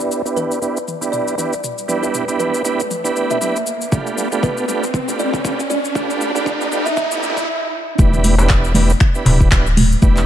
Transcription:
Already playing: B3 D4 E4 G4 B4, riser
0.00 shaker
0.12 shaker
0.25 B3 D4 E4 G4 B4, shaker
0.36 B4, mid tom, shaker
0.51 shaker
0.62 B3 D4 E4 G4 B4, shaker
0.77 shaker
0.88 mid tom, shaker
1.01 B3 D4 E4 G4 B4, shaker
1.12 D5, mid tom, shaker
1.28 shaker
1.37 B3 D4 E4 G4 B4, mid tom, shaker
1.53 shaker
1.64 mid tom, shaker
1.78 shaker
1.88 B3 D4 E4 G4 B4, mid tom, shaker
2.03 B4, shaker
2.14 mid tom, shaker
2.28 B3 D4 E4 G4 B4, shaker
2.39 B4, mid tom, shaker
2.54 shaker
2.65 B3 D4 E4 G4 B4, shaker
2.80 shaker
2.91 mid tom, shaker
3.04 B3 D4 E4 G4 B4, shaker
3.16 shaker
3.30 E5, mid tom, shaker
3.41 B3 D4 E4 G4 B4, mid tom, shaker
3.56 shaker
3.67 shaker
3.81 shaker
3.92 A3 D4 F4 G4 B4, kick, mid tom, shaker
4.07 shaker
4.18 mid tom, shaker
4.32 A3 D4 F4 G4 B4, shaker
4.43 B4, kick, mid tom, shaker
4.57 shaker
4.68 A3 D4 F4 G4 B4, mid tom, shaker
4.83 shaker
4.94 kick, mid tom, shaker
5.08 A3 D4 F4 G4 B4, shaker
5.19 D5, mid tom, shaker
5.34 kick, shaker
5.44 A3 D4 F4 G4 B4, kick, mid tom, shaker
5.60 shaker
5.70 D5, mid tom, shaker
5.85 shaker
5.95 A3 D4 F4 G4 B4, kick, mid tom, shaker
6.10 mid tom, shaker
6.21 mid tom, shaker
6.35 A3 D4 F4 G4 B4, mid tom, shaker
6.46 kick, mid tom, shaker
6.61 mid tom, shaker
6.72 A3 D4 F4 G4 B4, mid tom, shaker
6.86 E5, mid tom, shaker
6.96 E5, kick, mid tom, shaker
7.04 mid tom
7.11 A3 D4 F4 G4 B4, mid tom, shaker
7.17 mid tom
7.23 mid tom, shaker
7.30 mid tom
7.37 kick, mid tom, shaker
7.43 mid tom
7.98 E1 B3 D4 E4 G4 B4, kick, high conga, shaker
8.13 low conga, shaker
8.24 open hi-hat, high conga, shaker
8.38 B3 D4 E4 G4 B4, darbuka tek, shaker
8.50 finger snap, kick, clap, shaker
8.64 shaker
8.74 B3 D4 E4 G4 B4, open hi-hat, high conga, low conga, shaker
8.90 shaker
9.00 finger snap, kick, shaker
9.15 B3 D4 E4 G4 B4, shaker
9.25 D1, mid tom, open hi-hat, darbuka tek, darbuka dum, shaker
9.41 kick, shaker
9.51 B3 D4 E4 G4 B4, finger snap, kick, clap, shaker
9.67 shaker
9.77 mid tom, open hi-hat, high conga, shaker
9.92 shaker
10.02 E1 B3 D4 E4 G4 B4, kick, high conga, shaker
10.17 clap, shaker

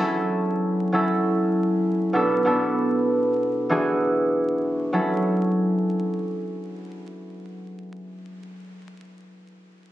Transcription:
Already playing: F#3 B3 C#4 F#4
0.00 E4 A4
0.92 F#3 C#4 E4 A4
2.13 B2 B3 D4 A4
2.45 B2 B3 D4 A4
3.69 E3 D4 F#4 G#4
4.93 F#3 C#4 E4 A4

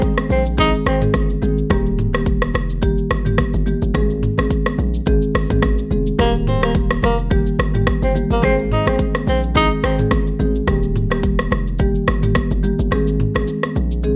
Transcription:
0.02 kick, low conga, shaker
0.18 cross-stick, high conga, shaker
0.29 A#1 C4, low conga, shaker
0.46 shaker
0.58 D#3 G#3 C4 D#4 G#4, kick, shaker
0.74 shaker
0.86 G#1 C4, cross-stick, shaker
1.01 D#3 G#3 C4 G#4, mid tom, shaker
1.14 G1, kick, cross-stick, high conga, shaker
1.30 shaker
1.42 G#1 D#3 G#3 C4 G#4, high conga, low conga, shaker
1.58 shaker
1.70 D#1 D#3 G3 A#3 G4, kick, cross-stick, low conga, shaker
1.86 shaker
1.99 mid tom, shaker
2.13 D#3 G3 A#3 G4, cross-stick, high conga, shaker
2.26 kick, low conga, shaker
2.42 cross-stick, high conga, shaker
2.54 F1, cross-stick, low conga, shaker
2.70 shaker
2.82 D#3 G3 A#3 G4, kick, shaker
2.98 shaker
3.11 G1, cross-stick, shaker
3.25 D#3 G3 A#3 G4, mid tom, shaker
3.38 kick, cross-stick, high conga, shaker
3.54 G1, shaker
3.66 D#3 G3 A#3 G4, high conga, low conga, shaker
3.82 G1, shaker
3.94 G#1 D#3 G#3 C4 G#4, kick, cross-stick, low conga, shaker
4.10 shaker
4.23 mid tom, shaker
4.38 G#1 D#3 G#3 C4 G#4, cross-stick, high conga, shaker
4.51 kick, shaker
4.66 cross-stick, high conga, shaker
4.78 A#1, low conga, shaker
4.94 shaker
5.06 G#1 D#3 G#3 C4 G#4, kick, shaker
5.22 shaker
5.35 G1, cross-stick, open hi-hat, shaker
5.50 G#1 D#3 G#3 C4 G#4, kick, mid tom, high conga, shaker
5.62 G#1, kick, cross-stick, high conga, shaker
5.78 shaker
5.91 F1 D#3 G#3 C4 G#4, high conga, low conga, shaker
6.07 shaker
6.19 D#1 D#3 G3 A#3 G4, kick, cross-stick, low conga, shaker
6.35 shaker
6.47 C4, mid tom, shaker
6.62 D#3 G3 A#3 G4, cross-stick, high conga, shaker
6.74 kick, low conga, shaker
6.91 cross-stick, high conga, shaker
7.02 F1 A#3, cross-stick, low conga, shaker
7.19 shaker
7.31 D#3 G3 A#3 G4, kick, shaker
7.47 shaker
7.59 G1, cross-stick, shaker
7.74 D#3 G3 A#3 G4, mid tom, shaker
7.87 kick, cross-stick, high conga, shaker
8.02 G1 C4, shaker
8.15 D#3 G3 A#3 G4, high conga, low conga, shaker
8.30 G1 A#3, shaker
8.43 G#1 D#3 G#3 C4 G#4, kick, cross-stick, low conga, shaker
8.59 shaker
8.72 D#4, mid tom, shaker
8.86 G#1 D#3 G#3 C4 G#4, cross-stick, high conga, shaker
8.99 kick, low conga, shaker
9.15 cross-stick, high conga, shaker
9.27 A#1 C4, low conga, shaker
9.43 shaker
9.55 D#3 G#3 C4 D#4 G#4, kick, shaker
9.71 shaker
9.84 G#1 C4, cross-stick, shaker
9.98 D#3 G#3 C4 G#4, mid tom, shaker
10.11 G1, kick, cross-stick, high conga, shaker
10.27 shaker
10.39 G#1 D#3 G#3 C4 G#4, high conga, low conga, shaker
10.55 shaker
10.67 D#1 D#3 G3 A#3 G4, kick, cross-stick, low conga, shaker
10.83 shaker
10.96 mid tom, shaker
11.10 D#3 G3 A#3 G4, cross-stick, high conga, shaker
11.23 kick, low conga, shaker
11.39 cross-stick, high conga, shaker
11.51 F1, cross-stick, low conga, shaker
11.67 shaker
11.79 D#3 G3 A#3 G4, kick, shaker
11.95 shaker
12.08 G1, cross-stick, shaker
12.23 D#3 G3 A#3 G4, mid tom, shaker
12.35 kick, cross-stick, high conga, shaker
12.51 G1, shaker
12.63 D#3 G3 A#3 G4, high conga, low conga, shaker
12.79 G1, shaker
12.91 G#1 D#3 G#3 C4 G#4, cross-stick, low conga, shaker
13.07 shaker
13.20 mid tom, shaker
13.35 G#1 D#3 G#3 C4 G#4, cross-stick, high conga, shaker
13.47 low conga, shaker
13.63 cross-stick, high conga, shaker
13.75 A#1, low conga, shaker
13.91 shaker
14.03 D#3 G#3 C4 G#4, shaker

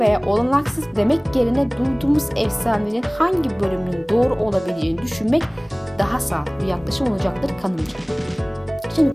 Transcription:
Already playing: F#4
0.06 F#1, kick, shaker
0.23 G#4 B4, high conga
0.36 A4 C#5, cross-stick, high conga, shaker
0.53 A1, shaker
0.66 A1, kick, cross-stick, clap, low conga, shaker
0.82 G#4 B4
0.95 F#1 F#3 C#4 E4 A4, low conga, shaker
1.12 F#4 A4, shaker
1.25 C#2 G#3 C#4 E4 B4, kick, shaker
1.54 E4 G#4, high conga, shaker
1.71 G#3 C#4 E4 G#4 B4, cross-stick, shaker
1.85 E4 G#4, kick, shaker
2.02 high conga
2.14 G#3 C#4 E4 B4, high conga, low conga, shaker
2.30 C#2, cross-stick, shaker
2.43 B1 A3 D4 F#4 B4, kick, shaker
2.60 G#4 B4, high conga
2.73 A4 C#5, cross-stick, high conga, shaker
2.90 shaker
3.03 D5, kick, cross-stick, clap, low conga, shaker
3.20 G#4 B4
3.32 E1 A3 D4 F#4 B4, low conga, shaker
3.49 F#4 A4, shaker
3.63 F#1 A3 E4 F#4 C#5, kick, shaker
3.92 F#4 A4 B4, high conga, shaker
4.08 A1 A3 E4 F#4 G#4 B4 C#5, cross-stick, shaker
4.22 F#4 A4, kick, shaker
4.39 high conga
4.52 A3 E4 F#4 C#5, open hi-hat, high conga, low conga, shaker
4.68 E5, cross-stick, shaker
4.81 F#1, kick, shaker
4.98 G#4 B4, high conga
5.11 A4 C#5, cross-stick, high conga, shaker
5.28 A1, shaker
5.41 A1, kick, cross-stick, clap, low conga, shaker
5.57 G#4 B4
5.70 F#1 A3 E4 F#4 C#5, open hi-hat, low conga, shaker
5.87 F#4 A4, shaker
6.00 C#2 B3 E4 G#4 C#5, kick, shaker
6.30 E4 G#4, high conga, shaker
6.46 B3 E4 G#4 B4 C#5, cross-stick, shaker
6.60 E4 G#4, kick, shaker
6.77 high conga
6.89 B3 E4 G#4 C#5, high conga, low conga, shaker
7.06 C#2, cross-stick, shaker
7.18 B1 B3 F#4 A4 D5, kick, shaker
7.36 G#4 B4, high conga
7.49 A4 C#5, cross-stick, high conga, shaker
7.66 shaker
7.79 kick, snare, high conga, low conga, shaker
7.89 snare
7.95 G#4 B4, snare
8.08 E1 B3 F#4 A4 D5, snare, open hi-hat, low conga, shaker
8.18 snare
8.24 F#4 A4, snare, shaker
8.38 F#1 A3 E4 F#4 C#5, kick, shaker
8.55 shaker
8.67 F#4 A4 E5, shaker
8.84 A1 A3 E4 F#4 G#4 B4 C#5, cross-stick, shaker
8.98 F#4 A4 C#5, shaker

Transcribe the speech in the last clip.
veya olanaksız demek yerine duyduğumuz efsanelerin hangi bölümünün doğru olabileceğini düşünmek daha sağlıklı bir yaklaşım olacaktır kanımca. Şimdi